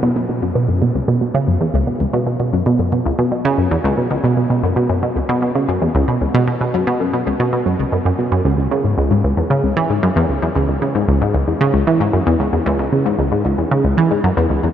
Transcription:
0.03 0.15 B2 loud
0.16 0.25 B2 medium
0.29 0.42 B2 medium
0.42 0.52 F#2 medium
0.55 0.68 B2 loud
0.69 0.81 F#2 medium
0.82 0.91 B2 medium
0.95 1.01 C#2 medium
1.08 1.20 B2 loud
1.21 1.31 B2 medium
1.34 1.47 C#3 loud
1.48 1.57 F#2 medium
1.61 1.66 E2 loud
1.74 1.83 C#2 loud
1.87 1.97 B2 medium
2.00 2.06 C#2 medium
2.13 2.25 B2 loud
2.27 2.36 B2 medium
2.40 2.52 B2 medium
2.53 2.62 F#2 medium
2.66 2.79 B2 loud
2.79 2.92 F#2 medium
2.92 3.02 B2 medium
3.06 3.11 C#2 medium
3.19 3.31 B2 loud
3.32 3.41 B2 medium
3.45 3.58 C#3 loud
3.58 3.68 F#2 medium
3.71 3.77 E2 loud
3.84 3.94 C#2 loud
3.98 4.07 B2 medium
4.11 4.16 C#2 medium
4.24 4.36 B2 loud
4.37 4.46 B2 medium
4.50 4.63 B2 medium
4.63 4.73 F#2 medium
4.76 4.89 B2 loud
4.89 5.02 F#2 medium
5.03 5.12 B2 medium
5.16 5.22 C#2 medium
5.29 5.41 B2 loud
5.42 5.52 B2 medium
5.55 5.68 C#3 loud
5.68 5.78 F#2 medium
5.82 5.87 E2 loud
5.95 6.04 C#2 loud
6.08 6.18 B2 medium
6.21 6.27 C#2 medium
6.34 6.46 B2 loud
6.48 6.57 B2 medium
6.61 6.73 B2 medium
6.74 6.83 F#2 medium
6.87 7.00 B2 loud
7.00 7.13 F#2 medium
7.13 7.23 B2 medium
7.27 7.32 C#2 medium
7.40 7.52 B2 loud
7.53 7.62 B2 medium
7.66 7.75 F#2 medium
7.79 7.85 C#2 medium
7.92 7.98 F#2 medium
8.05 8.11 F#2 loud
8.19 8.31 B2 medium
8.32 8.41 F#2 loud
8.45 8.57 C#2 loud
8.58 8.68 C#2 medium
8.71 8.84 C#3 medium
8.84 8.94 G#2 medium
8.98 9.10 C#2 loud
9.11 9.23 G#2 medium
9.24 9.33 C#2 medium
9.37 9.43 E2 medium
9.50 9.63 C#3 loud
9.63 9.73 C#2 medium
9.77 9.89 E3 loud
9.90 9.99 G#2 medium
10.03 10.09 F#2 loud
10.16 10.26 E2 loud
10.29 10.39 C#2 medium
10.42 10.48 E2 medium
10.55 10.68 C#2 loud
10.69 10.78 C#2 medium
10.82 10.94 C#3 medium
10.95 11.04 G#2 medium
11.08 11.21 C#2 loud
11.21 11.34 G#2 medium
11.34 11.44 C#2 medium
11.48 11.53 E2 medium
11.61 11.73 C#3 loud
11.74 11.83 C#2 medium
11.87 12.00 E3 loud
12.00 12.10 G#2 medium
12.13 12.19 F#2 loud
12.27 12.36 E2 loud
12.40 12.49 C#2 medium
12.53 12.59 E2 medium
12.66 12.78 C#2 loud
12.79 12.89 C#2 medium
12.92 13.05 C#3 medium
13.06 13.15 G#2 medium
13.19 13.31 C#2 loud
13.32 13.44 G#2 medium
13.45 13.54 C#2 medium
13.58 13.64 E2 medium
13.71 13.84 C#3 loud
13.84 13.94 C#2 medium
13.98 14.10 E3 loud
14.11 14.20 G#2 medium
14.24 14.30 F#2 loud
14.37 14.47 E2 loud
14.50 14.60 C#2 medium
14.63 14.69 E2 medium

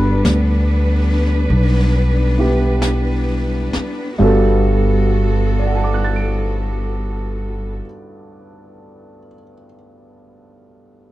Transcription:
0.00 0.21 G1 medium
0.00 4.15 G3 medium
0.00 4.17 G3 medium
0.00 2.35 B3 soft
0.00 4.15 B3 medium
0.00 4.15 D4 medium
0.00 4.19 D4 soft
0.00 4.20 F#4 soft
0.00 4.21 A4 medium
0.00 0.29 B4 medium
0.00 4.15 B4 medium
0.25 1.46 D2 medium
0.25 brush sweep soft
0.25 snare soft
0.25 hi-hat pedal medium
1.50 3.70 B1 medium
1.50 brush sweep soft
2.37 4.18 B3 soft
2.37 4.19 E4 soft
2.37 4.20 G4 medium
2.82 brush sweep soft
2.82 snare soft
2.82 hi-hat pedal medium
3.73 muted upright bass stroke soft
3.73 snare soft
4.18 7.79 G1 medium
4.18 7.82 G2 medium
4.18 7.77 G3 medium
4.18 7.82 G3 medium
4.18 7.78 B3 medium
4.18 7.84 B3 medium
4.18 7.78 F#4 medium
4.18 7.85 F#4 medium
4.18 7.78 A4 medium
4.22 7.85 A4 medium
5.59 9.18 D5 soft
5.66 9.26 F#5 soft
5.75 9.34 A5 soft
5.84 9.43 D6 soft
5.94 9.53 F#6 soft
6.04 9.64 A6 soft
6.16 9.75 D7 soft

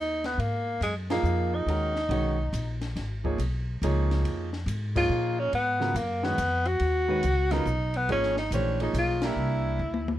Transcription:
0.00 0.34 D#2 medium
0.00 0.27 D#4 loud
0.24 0.42 B3 medium
0.24 snare soft
0.24 ride soft
0.38 0.80 G#2 medium
0.38 0.82 A#3 loud
0.38 ride medium
0.81 1.23 F#2 medium
0.81 0.95 G#3 medium
0.81 hi-hat pedal medium
0.81 ride medium
1.10 1.64 A#2 medium
1.10 1.64 F3 medium
1.10 1.56 A#3 medium
1.10 1.65 D#4 medium
1.10 1.65 G#4 medium
1.10 1.65 A#4 medium
1.10 snare medium
1.10 ride medium
1.23 1.65 F2 medium
1.23 hi-hat pedal medium
1.55 2.82 D#4 medium
1.66 2.08 D#2 medium
1.66 1.93 D#3 medium
1.66 1.93 G#3 medium
1.66 1.93 C#4 soft
1.66 1.94 F#4 soft
1.66 1.94 A#4 medium
1.66 ride medium
1.96 snare soft
2.09 2.51 B1 medium
2.09 2.35 D#3 medium
2.09 2.35 G#3 medium
2.09 2.35 C#4 medium
2.09 2.36 F#4 medium
2.09 2.36 C#5 medium
2.09 ride medium
2.53 2.94 A#1 medium
2.53 hi-hat pedal medium
2.53 ride medium
2.81 snare soft
2.81 ride soft
2.96 3.37 G#1 medium
2.96 snare soft
2.96 ride medium
3.24 3.37 F3 medium
3.24 3.38 A#3 medium
3.24 3.37 D#4 medium
3.24 3.38 G#4 medium
3.24 3.38 C#5 medium
3.24 kick medium
3.38 3.80 B1 medium
3.38 hi-hat pedal soft
3.38 ride medium
3.82 4.23 C#2 medium
3.82 4.47 F3 medium
3.82 4.47 A#3 medium
3.82 4.48 D#4 medium
3.82 4.48 G#4 medium
3.82 4.48 C#5 medium
3.82 hi-hat pedal medium
3.82 ride medium
4.11 snare soft
4.11 ride soft
4.23 4.65 F2 medium
4.23 ride medium
4.53 snare soft
4.66 5.08 G#2 medium
4.66 hi-hat pedal medium
4.66 ride medium
4.95 5.50 F3 medium
4.95 5.50 A#3 medium
4.95 5.50 D#4 medium
4.95 5.41 F4 medium
4.95 5.50 G#4 medium
4.95 5.50 C#5 medium
4.95 kick medium
4.95 crash medium
5.09 5.51 A#2 medium
5.39 5.53 C#4 medium
5.53 5.94 G#2 medium
5.53 5.98 B3 loud
5.53 ride medium
5.80 5.93 C#3 medium
5.80 5.94 F#3 medium
5.80 5.94 B3 medium
5.80 5.94 F4 medium
5.80 5.94 A#4 medium
5.80 snare soft
5.95 6.36 F#2 medium
5.95 6.26 A#3 medium
5.95 hi-hat pedal medium
5.95 ride medium
6.23 6.37 D#3 medium
6.23 6.37 G#3 medium
6.23 6.68 B3 medium
6.23 6.37 C#4 medium
6.23 6.37 F#4 medium
6.23 6.37 C#5 medium
6.23 snare soft
6.38 6.79 F2 medium
6.38 hi-hat pedal medium
6.38 ride medium
6.65 7.53 F#4 loud
6.65 ride soft
6.80 7.22 D#2 medium
6.80 ride medium
7.08 7.22 D#3 medium
7.08 7.22 G#3 medium
7.08 7.22 C#4 medium
7.08 7.23 F#4 medium
7.08 7.23 B4 medium
7.23 7.65 C#2 medium
7.23 hi-hat pedal medium
7.23 ride medium
7.51 7.65 C#3 medium
7.51 7.65 F#3 medium
7.51 7.65 B3 medium
7.51 7.98 D#4 medium
7.51 7.66 F4 medium
7.51 7.66 A#4 medium
7.51 snare soft
7.51 ride medium
7.66 8.07 B1 loud
7.66 hi-hat pedal medium
7.94 8.10 B3 medium
7.94 ride soft
8.09 8.50 G#1 medium
8.09 8.34 F3 medium
8.09 8.34 A#3 medium
8.09 8.37 C#4 loud
8.09 8.35 D#4 medium
8.09 8.35 G#4 medium
8.09 8.35 C#5 medium
8.09 ride medium
8.23 snare soft
8.37 8.51 D#4 medium
8.37 snare soft
8.51 8.93 A#1 medium
8.51 8.77 E3 medium
8.51 8.78 A3 medium
8.51 8.79 C#4 medium
8.51 8.78 D4 medium
8.51 8.78 G4 medium
8.51 8.78 C5 medium
8.51 hi-hat pedal medium
8.51 ride medium
8.80 9.17 F3 medium
8.80 9.17 A#3 medium
8.80 9.18 D#4 medium
8.80 8.95 D#4 medium
8.80 9.18 G#4 medium
8.80 9.18 C#5 medium
8.80 ride soft
8.93 9.35 B1 medium
8.93 hi-hat pedal medium
8.93 ride medium
8.98 9.28 F4 medium
9.22 9.77 A#3 medium
9.22 9.78 D4 medium
9.22 9.78 E4 medium
9.22 9.78 G4 medium
9.22 9.78 A#4 medium
9.22 snare medium
9.22 ride medium
9.26 10.19 E4 medium
9.36 9.78 C2 medium
9.79 10.19 D2 medium
9.94 high tom medium
10.08 high tom medium

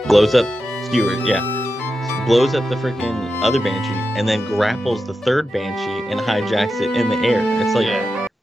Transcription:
0.04 0.53 D2 medium
0.04 0.33 F#4 soft
0.04 0.21 A4 medium
0.04 0.61 E5 medium
0.20 0.35 C5 medium
0.33 0.62 F#4 medium
0.33 0.61 A5 medium
0.62 1.75 B2 medium
0.62 1.75 G4 medium
0.62 1.22 D5 medium
0.62 0.90 B5 medium
0.91 1.20 D6 medium
1.20 1.81 G4 medium
1.20 1.67 E6 medium
1.65 1.80 D6 medium
1.79 2.97 C3 medium
1.79 2.96 E4 medium
1.79 2.39 A4 medium
1.79 1.88 C6 medium
2.09 2.17 D6 medium
2.39 3.01 G4 medium
2.39 2.47 C6 medium
2.99 3.63 F2 soft
2.99 4.27 C4 medium
2.99 3.61 F4 medium
2.99 3.08 A5 medium
3.30 3.61 C6 medium
3.61 4.27 A2 soft
3.61 4.24 A4 soft
3.61 3.95 B5 medium
3.93 4.25 A5 medium
4.25 5.33 G2 soft
4.25 5.33 B3 soft
4.25 4.83 B4 soft
4.25 4.89 D5 medium
4.91 4.99 C5 soft
5.22 5.30 D5 soft
5.53 6.08 G3 medium
5.53 6.08 G4 soft
5.53 6.08 G4 medium
5.53 6.14 G4 medium
6.12 6.18 C4 medium
6.12 6.27 C5 medium
6.12 6.26 C5 medium
6.12 6.29 C5 medium
6.27 6.33 B3 medium
6.27 6.43 B4 soft
6.27 6.33 B4 medium
6.27 6.44 B4 medium
6.41 6.55 G3 medium
6.41 6.57 G4 medium
6.41 6.47 G4 medium
6.41 6.56 G4 medium
6.55 6.61 A3 medium
6.55 6.70 A4 medium
6.55 6.72 A4 medium
6.55 6.70 A4 medium
6.70 7.30 B3 medium
6.70 7.30 B4 medium
6.70 7.31 B4 medium
7.28 7.86 A3 medium
7.28 7.86 A4 medium
7.28 7.87 A4 medium
7.87 8.27 G3 medium
7.87 8.04 B3 medium
7.87 8.18 B4 medium
7.87 8.03 F5 medium
8.01 8.19 D4 soft
8.01 8.18 G5 medium
8.17 8.27 B3 soft
8.17 8.27 D5 medium
8.17 8.27 F5 medium

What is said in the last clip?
Blows up skewer, yeah. Blows up the freaking other banshee and then grapples the third banshee and hijacks it in the air. It's like yeah.